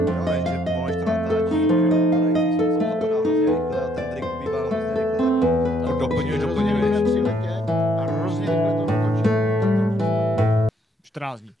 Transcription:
0.07 F2
0.27 D#5
0.46 F5
0.66 D#5
0.88 A4
1.06 A3
1.30 A4
1.51 D#4
1.69 F3
1.91 D#5
2.12 F5
2.35 D#5
2.59 A4
2.80 A3
3.01 A4
3.25 D#4
3.47 E2
3.72 C5
3.98 D5
4.22 C5
4.46 A4
4.71 A3
4.96 A4
5.19 C4
5.42 E2
5.65 B4
5.87 C5
6.11 B4
6.32 G#4
6.56 G#3
6.82 G#4
7.05 B3
7.25 A2
7.68 E3
8.08 D3
8.47 E3
8.88 A2
9.24 A3
9.62 G3
9.99 E3
10.38 A2

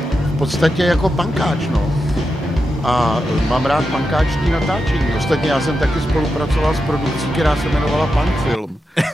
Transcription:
Already playing: D3
0.00 B3
0.10 G1 G2 D3, kick, open hi-hat
0.39 D2, open hi-hat
0.52 D#2 G2 E3, snare, open hi-hat
0.68 snare
0.80 F2 G2 E3, open hi-hat
0.93 D#2 G2 D3, kick, open hi-hat
1.21 D2, open hi-hat
1.33 D#2 G2 E3, snare, open hi-hat
1.60 G2 E3, open hi-hat
1.75 G1 G2 D3, kick, open hi-hat
2.02 D2, open hi-hat
2.09 kick
2.15 D#2 G2 E3, snare, open hi-hat
2.42 F2 G2 E3, open hi-hat
2.56 D#2 G2 D3, kick, open hi-hat
2.83 D2, open hi-hat
2.97 D#2 G2 E3, snare
3.13 snare
3.23 G2 E3, snare
3.33 D4 A#4, snare
3.38 G1 G2 G4, kick, crash
3.66 D4 G4 A4
3.78 C2 C3 D4 G4 A#4 F5, snare, open hi-hat
3.92 G5
4.04 G1 G2 D4 G4 A#4
4.18 D2 D3 D4 G4 C5 A#5, kick, open hi-hat
4.46 G1 G2 D4 G4 A#4 C6, kick
4.59 G1 G2 D4 G4 C5, snare, open hi-hat
4.75 A#5
4.85 A#1 A#2 D4 G4 A#4, kick
4.99 G1 G2 D4 G4 C5, kick, open hi-hat
5.15 G5
5.27 D4 G4 C5
5.42 C2 C3 D4 G4 A#4, snare, open hi-hat
5.69 G1 G2 D4 G4 A#4
5.82 D2 D3 D4 G4 A4, kick, open hi-hat
6.09 G1 G2 D4 G4 A4, kick
6.23 G1 G2 D4 G4 A#4, snare, open hi-hat
6.50 A#1 A#2 D4 G4 A#4, kick
6.64 G1 G2 D4 G4 A#4, kick, open hi-hat
6.92 D4 G4 A#4
7.04 C2 C3 D4 G4 A#4, snare, open hi-hat
7.32 G1 G2 D4 G4 A#4 C5 F5
7.45 D2 D3 D4 G4 A4 C5 F5, kick, open hi-hat
7.60 C5 F5
7.72 G1 G2 D4 G4 A4 A#4 D5, kick
7.84 G1 G2 D4 G4 A#4 C5 D5, snare, open hi-hat
7.99 A#4 D5
8.11 A#1 A#2 D4 G4 A#4 C5, kick
8.26 G1 G2 D4 G4 A#4 C5, kick, open hi-hat
8.40 G4 C5
8.52 A#4

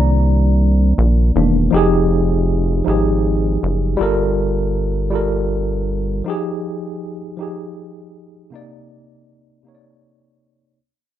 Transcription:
Already playing: C2 D#3 A#3 D4 D5 A#5
0.98 A#1
1.36 E1 D#3 A#3 D4
1.71 F1 F3 D#4 G4
1.76 G#4
2.84 G#1 F3 D#4 G4
2.90 G#4
3.63 F#1
3.97 G1 G3 F4 A4
4.02 A#4
5.10 G3 F4 A4
5.15 A#4
6.24 F3 D#4 G4
6.30 G#4
7.37 F3 D#4 G4
7.42 G#4
8.50 C3 A#3 D#4
8.55 D5
9.63 C3 A#3 D#4
9.68 C#5
9.75 D5

